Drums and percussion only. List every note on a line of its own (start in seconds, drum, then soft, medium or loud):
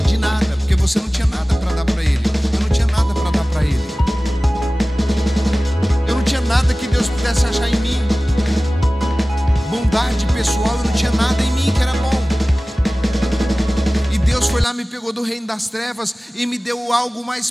0.04 kick loud
0.04 closed hi-hat medium
0.23 snare soft
0.23 closed hi-hat medium
0.33 snare medium
0.41 snare loud
0.41 closed hi-hat medium
0.52 closed hi-hat soft
0.59 closed hi-hat medium
0.69 kick medium
0.69 snare soft
0.78 kick loud
0.78 closed hi-hat medium
0.78 open hi-hat medium
0.96 snare loud
0.96 snare soft
0.96 closed hi-hat medium
1.06 closed hi-hat soft
1.14 snare loud
1.14 closed hi-hat medium
1.24 kick medium
1.24 snare soft
1.32 snare medium
1.32 closed hi-hat medium
1.43 closed hi-hat soft
1.51 kick loud
1.51 closed hi-hat medium
1.61 snare soft
1.70 closed hi-hat medium
1.88 snare loud
1.88 closed hi-hat medium
1.98 snare medium
2.06 kick medium
2.06 snare loud
2.06 closed hi-hat medium
2.16 snare loud
2.16 closed hi-hat medium
2.24 snare loud
2.24 closed hi-hat medium
2.34 snare loud
2.34 closed hi-hat medium
2.42 snare loud
2.42 closed hi-hat medium
2.52 snare soft
2.52 snare loud
2.52 closed hi-hat medium
2.61 snare soft
2.61 snare loud
2.61 closed hi-hat loud
2.61 closed hi-hat medium
2.71 kick medium
2.79 kick loud
2.79 closed hi-hat medium
2.89 snare loud
2.89 closed hi-hat medium
2.97 kick loud
2.97 closed hi-hat medium
3.16 snare soft
3.16 closed hi-hat medium
3.25 snare medium
3.34 snare loud
3.34 closed hi-hat medium
3.43 closed hi-hat soft
3.52 closed hi-hat medium
3.62 kick loud
3.62 snare soft
3.71 kick loud
3.71 closed hi-hat medium
3.71 open hi-hat medium
3.88 snare soft
3.88 closed hi-hat medium
3.99 kick medium
4.07 snare loud
4.07 closed hi-hat medium
4.17 snare soft
4.25 snare medium
4.25 closed hi-hat medium
4.35 closed hi-hat soft
4.44 kick loud
4.44 closed hi-hat medium
4.54 snare soft
4.62 closed hi-hat medium
4.80 snare loud
4.80 closed hi-hat medium
4.90 snare medium
4.98 snare loud
4.98 closed hi-hat medium
5.08 snare soft
5.08 snare loud
5.08 closed hi-hat medium
5.17 snare loud
5.17 closed hi-hat medium
5.26 snare loud
5.26 closed hi-hat medium
5.35 snare loud
5.35 closed hi-hat medium
5.45 snare soft
5.45 snare loud
5.45 closed hi-hat medium
5.53 snare loud
5.53 closed hi-hat medium
5.65 closed hi-hat medium
5.72 closed hi-hat medium
5.82 snare loud
5.89 kick loud
5.89 closed hi-hat medium
6.08 snare soft
6.08 closed hi-hat medium
6.18 snare medium
6.26 snare loud
6.26 closed hi-hat medium
6.37 closed hi-hat soft
6.45 closed hi-hat medium
6.54 kick loud
6.54 snare soft
6.63 kick loud
6.63 closed hi-hat medium
6.63 open hi-hat medium
6.81 snare soft
6.81 closed hi-hat medium
6.92 kick loud
7.00 snare loud
7.00 closed hi-hat medium
7.09 snare soft
7.18 snare medium
7.18 closed hi-hat medium
7.28 closed hi-hat soft
7.36 kick loud
7.36 closed hi-hat medium
7.46 snare soft
7.55 closed hi-hat medium
7.73 snare loud
7.73 closed hi-hat medium
7.83 snare medium
7.91 snare soft
7.91 closed hi-hat medium
8.01 snare soft
8.09 snare loud
8.09 closed hi-hat medium
8.20 closed hi-hat soft
8.28 kick medium
8.28 closed hi-hat medium
8.37 snare soft
8.37 snare loud
8.46 snare loud
8.46 snare medium
8.46 closed hi-hat loud
8.46 closed hi-hat medium
8.50 snare medium
8.50 closed hi-hat medium
8.56 snare loud
8.56 closed hi-hat medium
8.64 closed hi-hat medium
8.83 kick loud
8.83 closed hi-hat medium
9.01 snare soft
9.01 closed hi-hat medium
9.11 snare medium
9.19 snare loud
9.19 closed hi-hat medium
9.30 closed hi-hat soft
9.37 closed hi-hat medium
9.47 kick loud
9.47 snare soft
9.55 kick loud
9.55 closed hi-hat medium
9.55 open hi-hat medium
9.74 snare soft
9.74 closed hi-hat medium
9.84 kick medium
9.92 snare loud
9.92 closed hi-hat medium
9.92 closed hi-hat loud
10.02 snare soft
10.11 snare medium
10.11 closed hi-hat medium
10.20 closed hi-hat soft
10.29 kick loud
10.29 closed hi-hat medium
10.38 snare soft
10.47 closed hi-hat medium
10.65 snare loud
10.65 closed hi-hat medium
10.65 closed hi-hat loud
10.75 snare medium
10.84 snare loud
10.84 closed hi-hat medium
10.93 snare soft
10.93 snare loud
10.93 closed hi-hat medium
11.02 snare loud
11.02 closed hi-hat medium
11.12 snare loud
11.12 closed hi-hat medium
11.21 snare loud
11.21 closed hi-hat medium
11.30 snare loud
11.30 snare soft
11.30 closed hi-hat medium
11.39 snare loud
11.39 closed hi-hat medium
11.49 closed hi-hat medium
11.57 closed hi-hat medium
11.67 snare loud
11.75 kick loud
11.75 closed hi-hat loud
11.75 closed hi-hat medium
11.93 snare soft
11.93 closed hi-hat medium
12.03 snare medium
12.12 snare loud
12.12 closed hi-hat medium
12.22 closed hi-hat soft
12.30 snare loud
12.30 closed hi-hat medium
12.40 snare loud
12.40 closed hi-hat medium
12.49 kick loud
12.49 snare loud
12.49 closed hi-hat medium
12.49 open hi-hat medium
12.58 snare loud
12.58 closed hi-hat medium
12.67 snare soft
12.67 closed hi-hat medium
12.78 kick medium
12.85 snare loud
12.85 closed hi-hat medium
12.95 snare soft
13.04 snare loud
13.04 closed hi-hat medium
13.13 snare loud
13.13 closed hi-hat medium
13.22 snare loud
13.22 snare soft
13.22 closed hi-hat medium
13.32 snare loud
13.32 closed hi-hat medium
13.39 snare loud
13.39 snare soft
13.39 closed hi-hat medium
13.49 snare loud
13.49 snare soft
13.49 closed hi-hat medium
13.58 snare loud
13.58 closed hi-hat medium
13.68 snare soft
13.68 snare loud
13.68 closed hi-hat medium
13.77 snare soft
13.77 snare loud
13.77 closed hi-hat medium
13.86 snare loud
13.86 closed hi-hat medium
13.94 snare loud
13.94 closed hi-hat medium
14.04 snare loud
14.04 closed hi-hat medium
14.04 closed hi-hat soft
14.13 closed hi-hat medium
14.23 kick medium
14.23 snare soft
14.31 kick loud
14.31 snare loud
14.31 closed hi-hat medium
14.31 open hi-hat medium
14.49 snare loud
14.49 snare soft
14.49 closed hi-hat medium
14.60 kick medium